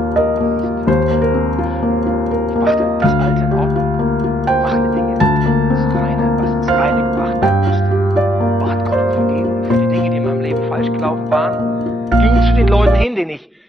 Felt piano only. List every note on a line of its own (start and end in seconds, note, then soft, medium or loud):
0.00 0.83 D#2 soft
0.00 0.40 A#3 soft
0.00 0.64 F4 soft
0.00 0.89 G4 soft
0.00 0.13 F5 soft
0.16 0.55 A#4 soft
0.16 0.83 D#5 soft
0.40 0.78 A#3 soft
0.64 1.01 F4 soft
0.87 2.99 D#2 soft
0.87 1.20 C5 medium
1.11 1.49 A#3 soft
1.22 2.29 A#4 soft
1.34 1.58 C4 soft
1.58 1.97 F4 soft
1.83 2.21 A#3 soft
2.06 2.45 F4 soft
2.31 2.70 A#4 soft
2.56 2.94 A#3 soft
2.67 3.00 D#5 medium
2.80 3.03 F4 soft
3.02 5.17 D2 soft
3.02 4.43 F5 medium
3.28 3.65 F4 soft
3.51 3.75 G4 soft
3.76 4.14 F4 soft
3.99 4.38 A#3 soft
4.24 4.62 F4 soft
4.47 4.86 C5 soft
4.47 5.16 G5 medium
4.72 5.11 A#3 soft
4.97 5.35 F4 soft
5.20 7.39 D2 soft
5.20 6.64 A5 medium
5.46 5.85 A#3 soft
5.70 5.94 C4 soft
5.95 6.34 F4 soft
6.19 6.58 A#3 soft
6.43 6.83 F4 soft
6.68 7.08 C5 soft
6.68 7.38 F5 medium
6.92 7.32 A#3 soft
7.17 7.42 F4 soft
7.42 9.66 G2 soft
7.42 8.12 G5 medium
7.67 8.06 F4 soft
7.91 8.16 G4 soft
8.16 8.56 F4 soft
8.16 8.88 D5 medium
8.40 8.81 A#3 soft
8.66 9.07 F4 soft
8.92 9.67 C5 soft
8.92 9.33 D5 soft
9.18 9.60 A#3 soft
9.44 9.71 F4 soft
9.70 12.08 A#2 soft
9.70 10.47 C5 soft
9.97 10.40 F4 soft
10.24 10.51 G4 soft
10.50 10.94 F4 soft
10.50 11.29 A#4 soft
10.77 11.21 A#3 soft
11.05 11.48 F4 soft
11.32 12.07 D#5 soft
11.32 11.75 F5 soft
11.59 12.02 A#3 soft
11.86 12.12 F4 soft
12.12 13.04 A#2 soft
12.12 12.82 F5 medium
12.36 12.76 F4 soft
12.61 12.86 G4 soft
12.86 13.04 F4 soft
12.86 13.04 D5 medium